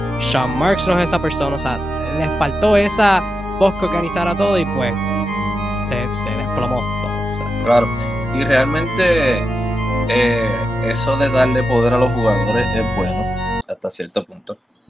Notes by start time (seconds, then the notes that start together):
Already playing: A#1 A#2
0.02 D4
0.11 D5
0.19 C4
0.34 D#1 D#2 A#5
0.55 G4
0.65 D#4
0.74 D#5
0.81 D4
0.97 D#4 G4
1.17 D#5
1.26 D#4
1.37 G4
1.57 A#2 A#5
1.78 G4
1.89 D#4
2.00 D#5
2.05 D4
2.20 D#4 G4
2.40 D#5
2.51 D#4
2.62 G4
2.82 G#1 G#2 C6
3.13 D#5
3.42 G#4
3.74 C6
3.84 D#4
4.04 G1 G2 C#6
4.36 D#5
4.66 A#4
4.96 C#6
5.06 D#4
5.27 G#1 G#2 C6
5.56 D#5
5.86 G#4
6.16 C6
6.26 C4
6.47 D#3 D#5
6.76 C6
7.06 G#4
7.37 C6
7.46 C4
7.66 A#1 A#2 C#6
7.97 C#5
8.27 F4
8.56 C#6
8.66 C#4
8.85 A1 A2 C6
9.16 D#5
9.47 F4
9.76 C6
9.87 C4
10.07 A#1 A#2 A#5
10.36 C#5
10.67 F4
10.97 A#5
11.06 C#4
11.26 F3 C#5
11.56 A#5
11.86 F4
12.16 A#5
12.26 C#4
12.46 F#1 F#2 A#5
12.75 C#5
13.06 F#4
13.37 A#5
13.46 A#3